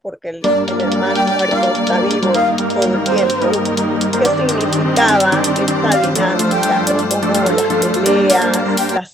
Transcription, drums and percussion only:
0.44 closed hi-hat medium
0.68 closed hi-hat medium
0.80 closed hi-hat soft
0.92 closed hi-hat medium
1.15 closed hi-hat medium
1.27 closed hi-hat soft
1.39 closed hi-hat medium
1.51 closed hi-hat soft
1.63 closed hi-hat medium
1.75 closed hi-hat medium
1.87 closed hi-hat medium
2.11 closed hi-hat medium
2.23 closed hi-hat medium
2.34 closed hi-hat medium
2.58 closed hi-hat medium
2.70 closed hi-hat soft
2.82 closed hi-hat medium
3.06 closed hi-hat medium
3.18 closed hi-hat medium
3.30 closed hi-hat medium
3.42 closed hi-hat soft
3.53 closed hi-hat medium
3.65 closed hi-hat soft
3.77 closed hi-hat medium
4.01 closed hi-hat medium
4.13 closed hi-hat soft
4.25 closed hi-hat medium
4.49 closed hi-hat medium
4.61 closed hi-hat soft
4.73 closed hi-hat medium
4.96 closed hi-hat medium
5.08 closed hi-hat soft
5.20 closed hi-hat medium
5.32 closed hi-hat soft
5.44 closed hi-hat medium
5.56 closed hi-hat soft
5.68 closed hi-hat medium
5.92 closed hi-hat medium
6.04 closed hi-hat soft
6.16 closed hi-hat medium
6.39 closed hi-hat medium
6.51 closed hi-hat soft
6.63 closed hi-hat medium
6.87 closed hi-hat medium
6.99 closed hi-hat soft
7.11 closed hi-hat medium
7.23 closed hi-hat soft
7.35 closed hi-hat medium
7.46 closed hi-hat soft
7.58 closed hi-hat medium
7.70 closed hi-hat soft
7.82 closed hi-hat medium
7.94 closed hi-hat soft
8.06 closed hi-hat medium
8.30 open hi-hat loud
8.42 closed hi-hat soft
8.54 closed hi-hat medium
8.77 open hi-hat loud
8.89 closed hi-hat soft

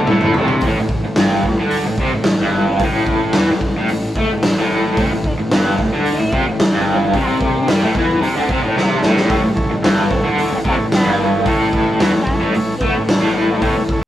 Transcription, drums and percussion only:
0.07 mid tom medium
0.21 mid tom medium
0.34 floor tom loud
0.48 floor tom medium
0.61 kick loud
0.61 open hi-hat medium
0.89 kick medium
1.16 snare loud
1.16 open hi-hat medium
1.43 kick medium
1.71 open hi-hat medium
1.98 kick medium
2.24 snare loud
2.24 open hi-hat medium
2.79 kick loud
2.79 open hi-hat medium
3.07 kick medium
3.33 snare loud
3.33 open hi-hat medium
3.61 kick medium
3.88 open hi-hat medium
4.16 kick medium
4.43 snare loud
4.43 open hi-hat medium
4.97 kick loud
4.97 open hi-hat medium
5.24 kick medium
5.51 snare loud
5.51 open hi-hat medium
5.78 kick medium
6.06 open hi-hat medium
6.33 kick medium
6.60 snare loud
6.60 open hi-hat medium
7.14 kick loud
7.14 open hi-hat medium
7.41 kick medium
7.68 snare loud
7.68 open hi-hat medium
7.95 kick medium
8.23 open hi-hat medium
8.49 kick medium
8.77 snare medium
9.03 snare medium
9.17 snare medium
9.30 kick loud
9.30 open hi-hat medium
9.57 kick medium
9.84 snare loud
9.84 open hi-hat medium
10.11 kick medium
10.38 open hi-hat medium
10.65 kick medium
10.92 snare loud
10.92 open hi-hat medium
11.45 kick loud
11.45 open hi-hat medium
11.73 kick medium
12.00 snare loud
12.00 open hi-hat medium
12.27 kick medium
12.54 open hi-hat medium
12.81 kick medium
13.09 snare loud
13.09 open hi-hat medium
13.62 kick loud
13.62 open hi-hat medium
13.89 kick medium

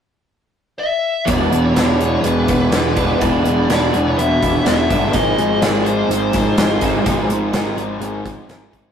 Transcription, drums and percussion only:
1.28 kick loud
1.28 closed hi-hat medium
1.52 closed hi-hat medium
1.76 snare medium
1.76 closed hi-hat medium
2.01 closed hi-hat medium
2.24 closed hi-hat medium
2.48 kick medium
2.48 closed hi-hat medium
2.72 snare loud
2.72 closed hi-hat medium
2.96 kick medium
2.96 closed hi-hat medium
3.21 kick loud
3.21 closed hi-hat medium
3.45 closed hi-hat medium
3.70 snare medium
3.70 closed hi-hat medium
3.94 closed hi-hat medium
4.19 closed hi-hat medium
4.43 kick medium
4.43 closed hi-hat medium
4.66 snare loud
4.66 closed hi-hat medium
4.91 kick medium
4.91 closed hi-hat medium
5.13 kick loud
5.13 closed hi-hat medium
5.38 closed hi-hat medium
5.62 snare loud
5.62 closed hi-hat medium
5.86 closed hi-hat medium
6.11 closed hi-hat medium
6.33 kick medium
6.33 closed hi-hat medium
6.58 snare loud
6.58 closed hi-hat medium
6.81 kick medium
6.81 closed hi-hat medium
7.06 kick loud
7.06 closed hi-hat medium
7.30 closed hi-hat medium
7.54 snare loud
7.54 closed hi-hat medium
7.78 closed hi-hat medium
8.02 closed hi-hat medium
8.26 kick medium
8.26 closed hi-hat medium
8.49 snare loud
8.49 closed hi-hat medium
8.73 kick medium
8.73 closed hi-hat medium

